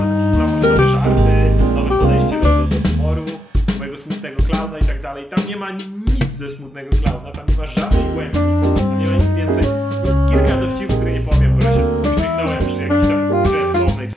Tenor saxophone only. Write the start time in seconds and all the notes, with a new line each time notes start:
Already playing: D#4
0.63 A#4
0.79 G4
1.90 G4
2.05 F4
2.31 D#4
2.45 D4
8.36 D4
8.79 C4
9.20 D#4
9.64 C#4
10.07 C#4
10.50 C4
11.63 A#3
12.05 D4
12.18 E4
12.46 C4
12.89 D4
13.33 F4
13.46 G4
13.74 F4